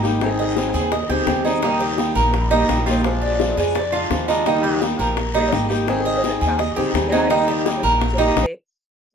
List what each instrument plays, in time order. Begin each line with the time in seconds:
Already playing: upright bass G#1
0.03 steel-string acoustic guitar G3 A#3 D#4 G4, short guiro
0.21 steel-string acoustic guitar D#3 C4 D#4 G#4, high bongo, long guiro
0.39 cuban tres D#5, high bongo
0.56 steel-string acoustic guitar C4 D#4 G#4, high bongo, short guiro
0.74 upright bass D#2, cuban tres G#4, high bongo, short guiro
0.92 cuban tres D#5, muted steel-string acoustic guitar stroke, high bongo, long guiro
1.09 upright bass D2, steel-string acoustic guitar G3 C4 D#4 G#4, cuban tres G4
1.27 upright bass D#2, steel-string acoustic guitar G3 C4 D#4 G#4, high bongo, low bongo, short guiro
1.45 steel-string acoustic guitar G3 C4 D#4 G#4, cuban tres D#4, high bongo, short guiro
1.62 steel-string acoustic guitar D#3 G3 A#3 D#4 G4, cuban tres D#4, high bongo, long guiro
1.80 cuban tres G4, high bongo
1.98 steel-string acoustic guitar G3 A#3 D#4 G4, high bongo, short guiro
2.15 upright bass A#1, cuban tres A#4, high bongo, short guiro
2.33 muted steel-string acoustic guitar stroke, high bongo, long guiro
2.51 steel-string acoustic guitar G3 A#3 D#4 G4, cuban tres D#4, high bongo
2.69 upright bass A#1, steel-string acoustic guitar G3 A#3 D#4 G4, high bongo, low bongo, short guiro
2.86 steel-string acoustic guitar G3 A#3 D#4 G4, cuban tres F4, short guiro
3.04 steel-string acoustic guitar F3 G#3 D4 F4, high bongo, long guiro
3.22 cuban tres D5, high bongo
3.40 steel-string acoustic guitar F3 G#3 D4 F4, high bongo, short guiro
3.57 upright bass F2, cuban tres G#4, high bongo, short guiro
3.75 cuban tres D5, muted steel-string acoustic guitar stroke, high bongo, long guiro
3.92 steel-string acoustic guitar G#3 D4 F4, cuban tres F4
4.10 upright bass D#2, steel-string acoustic guitar F3 G#3 D4 F4, high bongo, low bongo, short guiro
4.28 steel-string acoustic guitar G#3 D4 F4, cuban tres D#4, high bongo, short guiro
4.46 steel-string acoustic guitar D#3 G3 A#3 D#4 G4, cuban tres D#4, high bongo, long guiro
4.64 cuban tres G4, high bongo
4.81 steel-string acoustic guitar G3 A#3 D#4 G4, high bongo, short guiro
4.99 upright bass A#1, cuban tres A#4, high bongo, short guiro
5.17 muted steel-string acoustic guitar stroke, high bongo, long guiro
5.34 steel-string acoustic guitar G3 A#3 D#4 G4, cuban tres D#4, high bongo
5.52 upright bass G#1, steel-string acoustic guitar G3 A#3 D#4 G4, high bongo, low bongo, short guiro
5.69 steel-string acoustic guitar G3 A#3 D#4 G4, short guiro
5.88 steel-string acoustic guitar D#3 C4 D#4 G#4, high bongo, long guiro
6.06 cuban tres D#5, high bongo
6.24 steel-string acoustic guitar C4 D#4 G#4, high bongo, short guiro
6.41 upright bass D#2, cuban tres G#4, high bongo, short guiro
6.59 cuban tres D#5, muted steel-string acoustic guitar stroke, high bongo, long guiro
6.76 upright bass D2, steel-string acoustic guitar G3 C4 D#4 G#4, cuban tres G4
6.94 upright bass D#2, steel-string acoustic guitar G3 C4 D#4 G#4, high bongo, low bongo, short guiro
7.11 steel-string acoustic guitar G3 C4 D#4 G#4, cuban tres D#4, high bongo, short guiro
7.30 steel-string acoustic guitar D#3 G3 A#3 D#4 G4, cuban tres D#4, high bongo, long guiro
7.48 cuban tres G4, high bongo
7.65 steel-string acoustic guitar G3 A#3 D#4 G4, high bongo, short guiro
7.83 upright bass A#1, cuban tres A#4, high bongo, short guiro
8.01 muted steel-string acoustic guitar stroke, high bongo, long guiro
8.18 steel-string acoustic guitar G3 A#3 D#4 G4, cuban tres D#4
8.36 upright bass A#1, steel-string acoustic guitar G3 A#3 D#4 G4, high bongo, low bongo, short guiro